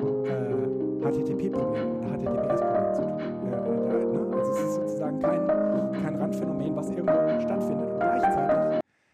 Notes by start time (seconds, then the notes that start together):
0.00 C3 G#4
0.28 G3
0.51 C4 G4
0.80 D#4
1.02 C4 A#4
1.30 G3
1.53 D#2 C5
1.80 A#2
2.05 G3
2.26 A#3 D5
2.37 D#5
2.50 F4 D5
2.61 F5
2.74 G3 D#5
2.98 D#2
3.22 A#2
3.42 G3
3.53 D5
3.65 A#3 A#4
3.77 C5
3.90 F4 A#4
4.14 G3
4.32 G#2 C5
4.58 D#3
4.81 G#3
5.04 C4
5.23 D#4 D5
5.49 G#3 D#5
5.73 C2
5.96 G2
6.19 G3
6.42 C4
6.65 D#4
6.86 G3
7.08 D#2 D#5
7.32 A#2
7.55 G3
7.79 A#3
8.01 F4 F5
8.23 G3 G5
8.38 F5
8.49 D#2 D#5
8.74 A#2